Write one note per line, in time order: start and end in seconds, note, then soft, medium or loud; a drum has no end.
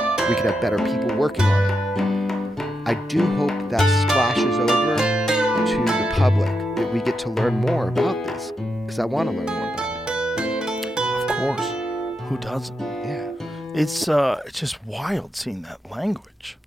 0.00 0.15 F4 medium
0.00 0.17 D5 medium
0.05 darbuka tek soft
0.18 0.76 E2 medium
0.18 1.34 E4 medium
0.18 1.39 C5 medium
0.18 darbuka tek medium
0.49 darbuka tek medium
0.77 1.25 A3 medium
0.77 1.26 C4 medium
0.77 1.26 E4 medium
0.77 darbuka tek medium
1.09 darbuka tek medium
1.24 darbuka tek soft
1.37 1.95 G2 medium
1.37 1.95 D4 medium
1.37 1.94 B4 medium
1.37 darbuka dum medium
1.69 darbuka tek medium
1.96 2.44 G3 soft
1.96 2.45 B3 soft
1.96 2.45 D4 medium
1.96 darbuka tek medium
2.15 darbuka tek soft
2.30 darbuka tek medium
2.45 darbuka tek soft
2.57 3.15 D3 medium
2.57 darbuka tek medium
2.89 darbuka tek medium
3.16 3.64 G3 medium
3.16 3.65 B3 soft
3.16 3.65 D4 medium
3.16 darbuka tek medium
3.49 darbuka tek medium
3.64 darbuka tek soft
3.77 4.35 D3 medium
3.77 4.06 D4 medium
3.77 4.09 A4 loud
3.77 darbuka dum medium
4.08 4.64 F4 medium
4.08 4.64 D5 loud
4.08 darbuka tek medium
4.35 4.84 A3 medium
4.35 4.84 D4 medium
4.35 4.84 F4 medium
4.35 darbuka tek medium
4.52 darbuka tek soft
4.68 4.95 F4 medium
4.68 4.96 D5 medium
4.68 darbuka tek medium
4.83 darbuka tek soft
4.95 5.54 A2 medium
4.95 5.25 F4 medium
4.95 5.26 C5 medium
4.95 darbuka tek medium
5.28 5.83 D4 medium
5.28 5.40 C5 loud
5.40 5.88 B4 loud
5.55 6.04 F3 medium
5.55 6.04 A3 medium
5.55 6.04 D4 soft
5.55 darbuka tek medium
5.87 7.93 E4 medium
5.87 7.94 A4 medium
5.87 darbuka tek medium
6.02 darbuka tek soft
6.16 6.75 E3 medium
6.16 darbuka dum medium
6.33 darbuka tek soft
6.46 darbuka tek medium
6.76 7.25 B3 soft
6.76 7.25 E4 soft
6.76 7.25 B4 medium
6.76 darbuka tek medium
6.93 darbuka tek soft
7.07 darbuka tek medium
7.37 7.95 B2 medium
7.37 darbuka tek medium
7.67 darbuka tek medium
7.95 8.44 B3 medium
7.95 8.45 E4 soft
7.95 8.45 G#4 medium
7.95 darbuka tek medium
8.28 darbuka tek medium
8.57 9.16 A2 medium
9.16 9.65 A3 soft
9.16 9.66 C4 soft
9.16 9.66 E4 soft
9.47 9.76 G#4 medium
9.77 10.36 E2 soft
9.77 10.06 A4 medium
10.07 10.36 B4 medium
10.36 10.85 A3 soft
10.36 10.86 C4 soft
10.36 10.86 E4 soft
10.36 10.60 C5 medium
10.61 10.67 B4 medium
10.67 10.96 A4 medium
10.97 11.57 B2 medium
10.97 11.28 B4 medium
11.28 11.57 G#4 medium
11.58 12.07 B3 soft
11.58 12.08 D4 soft
11.58 12.07 F4 medium
11.58 13.06 A4 medium
12.19 12.78 B2 medium
12.79 13.28 B3 medium
12.79 13.28 D4 soft
12.79 13.29 F4 soft
13.40 13.99 E3 medium
14.01 14.04 D4 soft